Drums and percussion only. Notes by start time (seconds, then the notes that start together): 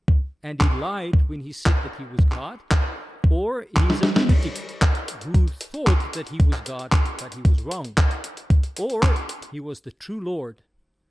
0.08 kick
0.61 kick, clap
1.13 kick
1.66 kick, clap
2.19 kick
2.32 clap
2.71 kick, clap
3.24 kick
3.77 kick, clap
3.90 snare
4.03 snare
4.16 snare
4.29 kick, closed hi-hat, crash
4.42 closed hi-hat
4.56 closed hi-hat
4.69 closed hi-hat
4.82 kick, clap, closed hi-hat
4.95 closed hi-hat
5.08 closed hi-hat
5.21 closed hi-hat
5.34 kick, closed hi-hat
5.48 closed hi-hat
5.61 closed hi-hat
5.74 closed hi-hat
5.87 kick, clap, closed hi-hat
6.00 closed hi-hat
6.13 closed hi-hat
6.27 closed hi-hat
6.40 kick, closed hi-hat
6.53 clap, closed hi-hat
6.66 closed hi-hat
6.79 closed hi-hat
6.92 kick, clap, closed hi-hat
7.05 closed hi-hat
7.19 closed hi-hat
7.32 closed hi-hat
7.45 kick, closed hi-hat
7.58 closed hi-hat
7.71 closed hi-hat
7.84 closed hi-hat
7.98 kick, clap, closed hi-hat
8.11 closed hi-hat
8.24 closed hi-hat
8.37 closed hi-hat
8.50 kick, closed hi-hat
8.63 closed hi-hat
8.76 closed hi-hat
8.90 closed hi-hat
9.03 kick, clap, closed hi-hat
9.16 closed hi-hat
9.29 closed hi-hat
9.42 closed hi-hat